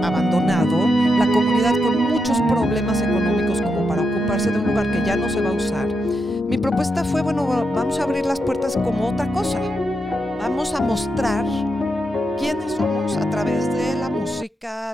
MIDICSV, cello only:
0, 0, Header, 1, 2, 480
1, 0, Start_track
1, 0, Key_signature, 6, "major"
1, 0, Tempo, 672646
1, 427, Time_signature, 3, 2, 24, 8
1, 2341, Tempo, 689655
1, 4741, Tempo, 678733
1, 7141, Tempo, 668151
1, 10236, End_track
2, 0, Start_track
2, 0, Title_t, "Cello"
2, 0, Program_c, 0, 42
2, 0, Note_on_c, 0, 54, 84
2, 431, Note_on_c, 0, 59, 104
2, 442, Note_off_c, 0, 54, 0
2, 1631, Note_on_c, 0, 58, 94
2, 1641, Note_off_c, 0, 59, 0
2, 1874, Note_on_c, 0, 56, 84
2, 1885, Note_off_c, 0, 58, 0
2, 2577, Note_on_c, 0, 53, 75
2, 2588, Note_off_c, 0, 56, 0
2, 2813, Note_on_c, 0, 56, 86
2, 2823, Note_off_c, 0, 53, 0
2, 3281, Note_off_c, 0, 56, 0
2, 3285, Note_on_c, 0, 56, 78
2, 4237, Note_off_c, 0, 56, 0
2, 5212, Note_on_c, 0, 63, 62
2, 5692, Note_on_c, 0, 61, 49
2, 5703, Note_off_c, 0, 63, 0
2, 6173, Note_off_c, 0, 61, 0
2, 6185, Note_on_c, 0, 59, 57
2, 6652, Note_on_c, 0, 68, 65
2, 6663, Note_off_c, 0, 59, 0
2, 6886, Note_on_c, 0, 66, 51
2, 6897, Note_off_c, 0, 68, 0
2, 7137, Note_on_c, 0, 63, 54
2, 7148, Note_off_c, 0, 66, 0
2, 7617, Note_off_c, 0, 63, 0
2, 7622, Note_on_c, 0, 65, 61
2, 8109, Note_on_c, 0, 61, 54
2, 8120, Note_off_c, 0, 65, 0
2, 8348, Note_on_c, 0, 63, 47
2, 8359, Note_off_c, 0, 61, 0
2, 8590, Note_on_c, 0, 65, 54
2, 8601, Note_off_c, 0, 63, 0
2, 8833, Note_on_c, 0, 66, 59
2, 8844, Note_off_c, 0, 65, 0
2, 9063, Note_on_c, 0, 68, 60
2, 9074, Note_off_c, 0, 66, 0
2, 9310, Note_on_c, 0, 65, 67
2, 9321, Note_off_c, 0, 68, 0
2, 10023, Note_on_c, 0, 63, 51
2, 10034, Note_off_c, 0, 65, 0
2, 10236, Note_off_c, 0, 63, 0
2, 10236, End_track
0, 0, End_of_file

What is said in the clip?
abandonado, la comunidad con muchos problemas económicos como para ocuparse de un lugar que ya no se va a usar, mi propuesta fue, bueno, vamos a abrir las puertas como otra cosa. Vamos a mostrar quiénes somos a través de la música,